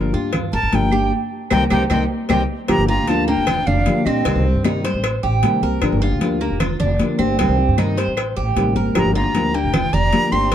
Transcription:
Already playing: G1 D3 F3 A#3 D4 G4 A#4
0.13 G2 A#3 D4 F4 G4
0.33 muted nylon-string guitar stroke, cowbell, high conga, low conga, claves
0.53 G1 A#4 A5, high conga
0.63 G1
0.72 G1 D3 F3 A#3 D4 G4 G5, cowbell, high conga
0.92 A#3 D4 G4, high conga, claves
1.50 C2 D#3 G3 C4 D#4 G4 G5, cowbell, high conga, claves
1.70 C2 D#3 G3 C4 D#4 G4 G5, cowbell, high conga, claves
1.90 C2 D#3 G3 C4 D#4 G4 G5, cowbell, high conga, claves
2.29 C2 D#3 G3 C4 D#4 G4 G5, cowbell, high conga, claves
2.68 G1 D3 F3 A#3 D4 G4 A#5, cowbell, high conga, claves
2.79 G1
2.88 A#3 D4 F4 G4 A#5, high conga
2.98 D2
3.07 D3 F3 A#3 D4 F4 G4 A5, cowbell, high conga
3.28 A#3 D4 G4 G5
3.37 F1
3.47 F4, muted nylon-string guitar stroke, cowbell, high conga, low conga, claves
3.67 F1 D4 F5, high conga, low conga
3.86 D3 F3 A#3 D4 G4, cowbell, high conga
4.06 A#1 A#3 C4 D4 G4 D#5, high conga, claves
4.25 C2 C3 D#3 G3 C4 G4, cowbell
4.35 C2
4.44 G3 C4 G4
4.55 G2
4.64 C3 D#3 G3 C4 D#4 G4, cowbell, high conga, claves
4.84 G3 C4 G4 C5, cowbell
4.94 A1
5.04 muted nylon-string guitar stroke, cowbell, high conga, claves
5.23 A1 G4, high conga
5.43 C3 D#3 G3 C4 G4, cowbell, high conga
5.62 C2 G3 C4 G4 A#4, high conga
5.82 G1 D3 F3 A#3 D4 G4, cowbell, claves
5.92 G1
6.01 A#3 D4 F4 G4, high conga
6.11 D2
6.21 D3 F3 A#3 D4 G4, cowbell, high conga
6.41 A#3 D4 G4
6.50 F1
6.60 F4, muted nylon-string guitar stroke, cowbell, high conga, low conga, claves
6.80 F1 D4, high conga, low conga
6.99 D3 F3 A#3 D4 G4, cowbell, high conga
7.19 G1 A#3 C4 D4 G4, high conga, claves
7.38 C2 C3 D#3 G3 C4 G4, cowbell, high conga
7.49 C2
7.58 G3 C4 G4, high conga
7.69 G2
7.77 C3 D#3 G3 C4 D#4 G4, cowbell, high conga, claves
7.97 G3 C4 G4 C5, cowbell
8.07 A1
8.17 muted nylon-string guitar stroke, cowbell, high conga, claves
8.36 A1 G4, high conga
8.56 A1 C3 D#3 G3 C4 G4, cowbell, high conga
8.76 G1 G3 C4 G4 A#4, high conga
8.95 G1 D3 F3 A#3 D4 G4 A#5, cowbell, claves
9.05 G1
9.15 A#3 D4 F4 G4 A#5
9.24 D2
9.34 D3 F3 A#3 D4 G4, cowbell, high conga
9.54 A#3 D4 G4 G5
9.64 F1
9.73 F4, muted nylon-string guitar stroke, cowbell, high conga, low conga, claves
9.93 F1 D4 G4 A#5, high conga, low conga
10.12 D3 F3 A#3 D4 G4, cowbell, high conga
10.32 G1 A#3 C4 D4 G4 C6, high conga, claves

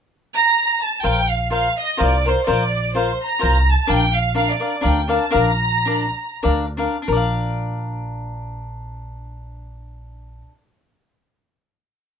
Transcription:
0.36 A#5
0.81 A5
1.03 A#1 F4 A#4 C5 F5 G5
1.30 F5
1.50 F4 A#4 C5 F5
1.79 D#5
1.97 C2 F4 A#4 C5 D5 F5
2.26 F4 A#4 C5 F5
2.47 A#1 F4 A#4 C5 D5 F5
2.95 F4 A#4 C5 F5
3.22 A#5
3.39 F4 A#4 C5 F5
3.43 C2
3.70 A5
3.87 A#1 D4 A#4 D5 F5 G5
4.14 F5
4.34 D4 A#4 D5 F5
4.49 D5
4.60 D4 A#4 D5 F5
4.81 D2 D4 A#4 D5 F5 G5
5.08 D4 A#4 D5 F5 A5
5.30 D4 A#4 D5 F5
5.34 A#1 A#5
5.85 D4 A#4 D5 F5
6.43 D2 D4 A#4 D5 F5
6.77 D4 A#4 D5 F5
7.02 D4
7.08 A#1 A#4
7.12 D5
7.16 F5

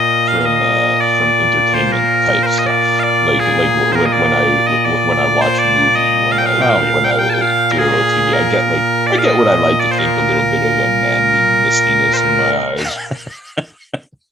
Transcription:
Already playing: A#2 A#3 D#5
0.28 F5
0.39 F5
0.45 D#5
1.01 D5
1.74 C5
1.85 C5
1.92 A#4
2.43 A#4 C5
2.58 D#5
2.67 D5
3.00 D5 F5
3.40 G#4
3.92 A#4 C5
4.06 D#5
4.13 D5
4.67 D#5
4.78 D#5
4.85 D5
5.41 C5
5.59 D5
5.96 D#5
6.32 F5
6.38 G5
6.46 F5
6.62 G5
6.69 F5
7.04 G5
7.11 F5
7.19 G5
7.30 A5
7.34 G5
7.41 F5
7.72 A#4
7.78 G#4
8.33 A#4
9.07 D5
9.19 F5
9.25 D#5
9.80 D5
9.91 C5
9.99 A#4
12.14 A#4 C5

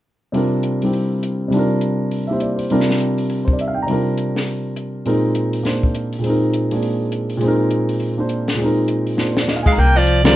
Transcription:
0.32 C3 G3 D4 F4, open hi-hat
0.37 A#4
0.63 closed hi-hat
0.82 G3 C4 E4 G4, open hi-hat
0.93 open hi-hat
1.23 closed hi-hat
1.48 C3 G3
1.52 D4, open hi-hat
1.57 F4 A#4
1.81 closed hi-hat
2.11 open hi-hat
2.27 A#3 E4 G4 E5
2.33 C5
2.40 D5, closed hi-hat
2.57 C5, open hi-hat
2.70 C3 G3 D4 F4 A#4, open hi-hat
2.80 snare
2.90 snare
3.00 closed hi-hat
3.18 open hi-hat
3.30 open hi-hat
3.45 C5, kick
3.53 D5
3.59 E5, closed hi-hat
3.68 F5
3.74 G5
3.82 A#5
3.86 C3 G3 D4, open hi-hat
3.91 F4 A#4
4.18 closed hi-hat
4.36 snare
4.47 open hi-hat
4.76 closed hi-hat
5.05 A#2 G#3 C4 D#4 A#4, open hi-hat
5.35 closed hi-hat
5.53 open hi-hat
5.63 A#3 D4 F4 C5, snare, open hi-hat
5.83 kick
5.95 closed hi-hat
6.13 open hi-hat
6.19 A#2 G#3
6.24 C4 D#4, open hi-hat
6.30 A#4
6.54 closed hi-hat
6.71 G#3 A#3 D4 G#4, open hi-hat
6.83 open hi-hat
7.12 closed hi-hat
7.30 open hi-hat
7.37 A#2 G#3, open hi-hat
7.42 C4 D#4
7.48 A#4
7.71 closed hi-hat
7.89 open hi-hat
8.00 open hi-hat
8.17 A#3 D4 F4 C5
8.29 closed hi-hat
8.48 snare, open hi-hat
8.54 A#2 G#3, open hi-hat
8.60 C4 D#4
8.65 A#4
8.88 closed hi-hat
9.07 open hi-hat
9.17 A#3 D4 F4 C5, snare
9.33 C5, snare
9.42 D5
9.48 D#5, snare
9.56 F5
9.63 G#3 G#5, kick, crash
9.67 F5
9.72 G#3 F5 A#5
9.77 C2 A#3 G5
9.96 F3 D5
10.07 closed hi-hat
10.24 D3 F3 G3 C4 F4 A#4 D5, snare, ride

